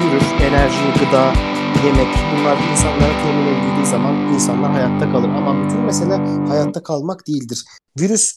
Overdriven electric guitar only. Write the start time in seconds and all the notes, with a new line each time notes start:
Already playing: E3
0.00 G3 B3 E4
0.19 E3 G3 B3 E4
0.38 E3 G3 B3 E4
0.58 E3 G3 B3 E4
0.76 G3 B3 E4
0.94 E3 G3 B3 E4
1.13 G3 B3 E4
1.33 D3 G3 B3 D4
1.53 G3 B3 D4
1.73 D3 G3 B3 D4
1.93 D3 G3 B3 D4
2.14 D3 G3 B3 D4
2.36 G3 B3 D4
2.57 D3 G3 B3 D4
2.78 G3 B3 D4
3.00 G2 D3 G3 B3 D4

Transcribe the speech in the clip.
yürür. Enerji, gıda, yemek bunlar insanlara temin edildiği zaman insanlar hayatta kalır. Ama bütün mesele hayatta kalmak değildir. Virüs